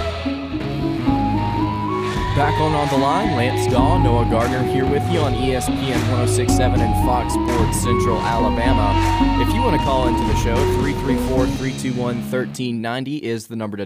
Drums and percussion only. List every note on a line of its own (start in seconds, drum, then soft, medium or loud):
0.26 frame drum soft
0.55 frame drum soft
1.08 frame drum soft
1.35 frame drum soft
2.16 frame drum medium
2.43 frame drum soft
3.78 frame drum medium
4.06 frame drum soft
4.87 frame drum medium
5.14 frame drum soft
5.67 frame drum soft
6.48 frame drum medium
6.77 frame drum soft
7.59 frame drum medium
7.86 frame drum soft
8.39 frame drum soft
9.20 frame drum medium
9.74 frame drum soft
10.28 frame drum medium
10.82 frame drum soft
11.09 frame drum soft